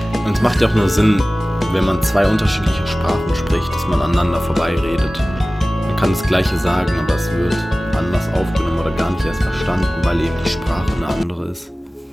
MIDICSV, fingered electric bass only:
0, 0, Header, 1, 2, 480
1, 0, Start_track
1, 0, Key_signature, 3, "major"
1, 0, Tempo, 421348
1, 1352, Time_signature, 7, 3, 24, 8
1, 12794, End_track
2, 0, Start_track
2, 0, Title_t, "Fingered electric bass"
2, 0, Program_c, 0, 33
2, 0, Note_on_c, 0, 33, 89
2, 263, Note_off_c, 0, 33, 0
2, 397, Note_on_c, 0, 33, 82
2, 592, Note_off_c, 0, 33, 0
2, 637, Note_on_c, 0, 33, 102
2, 1029, Note_off_c, 0, 33, 0
2, 1114, Note_on_c, 0, 33, 99
2, 1212, Note_off_c, 0, 33, 0
2, 1358, Note_on_c, 0, 33, 87
2, 1947, Note_off_c, 0, 33, 0
2, 2078, Note_on_c, 0, 33, 89
2, 2273, Note_off_c, 0, 33, 0
2, 2318, Note_on_c, 0, 33, 101
2, 2414, Note_off_c, 0, 33, 0
2, 2553, Note_on_c, 0, 33, 79
2, 2750, Note_off_c, 0, 33, 0
2, 2790, Note_on_c, 0, 30, 89
2, 2988, Note_off_c, 0, 30, 0
2, 3037, Note_on_c, 0, 28, 104
2, 3627, Note_off_c, 0, 28, 0
2, 3752, Note_on_c, 0, 28, 81
2, 3949, Note_off_c, 0, 28, 0
2, 3993, Note_on_c, 0, 28, 94
2, 4387, Note_off_c, 0, 28, 0
2, 4474, Note_on_c, 0, 28, 103
2, 4572, Note_off_c, 0, 28, 0
2, 4716, Note_on_c, 0, 28, 90
2, 5306, Note_off_c, 0, 28, 0
2, 5439, Note_on_c, 0, 28, 88
2, 5634, Note_off_c, 0, 28, 0
2, 5678, Note_on_c, 0, 28, 97
2, 5775, Note_off_c, 0, 28, 0
2, 5915, Note_on_c, 0, 28, 78
2, 6112, Note_off_c, 0, 28, 0
2, 6150, Note_on_c, 0, 32, 86
2, 6349, Note_off_c, 0, 32, 0
2, 6398, Note_on_c, 0, 33, 96
2, 6988, Note_off_c, 0, 33, 0
2, 7116, Note_on_c, 0, 33, 85
2, 7312, Note_off_c, 0, 33, 0
2, 7357, Note_on_c, 0, 33, 99
2, 7750, Note_off_c, 0, 33, 0
2, 7839, Note_on_c, 0, 33, 97
2, 7935, Note_off_c, 0, 33, 0
2, 8079, Note_on_c, 0, 33, 94
2, 8668, Note_off_c, 0, 33, 0
2, 8796, Note_on_c, 0, 33, 87
2, 8992, Note_off_c, 0, 33, 0
2, 9037, Note_on_c, 0, 33, 96
2, 9134, Note_off_c, 0, 33, 0
2, 9277, Note_on_c, 0, 33, 76
2, 9473, Note_off_c, 0, 33, 0
2, 9521, Note_on_c, 0, 33, 95
2, 9715, Note_off_c, 0, 33, 0
2, 9758, Note_on_c, 0, 28, 93
2, 10348, Note_off_c, 0, 28, 0
2, 10473, Note_on_c, 0, 28, 88
2, 10670, Note_off_c, 0, 28, 0
2, 10722, Note_on_c, 0, 28, 97
2, 11113, Note_off_c, 0, 28, 0
2, 11192, Note_on_c, 0, 28, 98
2, 11292, Note_off_c, 0, 28, 0
2, 11436, Note_on_c, 0, 28, 91
2, 12028, Note_off_c, 0, 28, 0
2, 12152, Note_on_c, 0, 28, 85
2, 12351, Note_off_c, 0, 28, 0
2, 12392, Note_on_c, 0, 28, 93
2, 12492, Note_off_c, 0, 28, 0
2, 12644, Note_on_c, 0, 28, 82
2, 12794, Note_off_c, 0, 28, 0
2, 12794, End_track
0, 0, End_of_file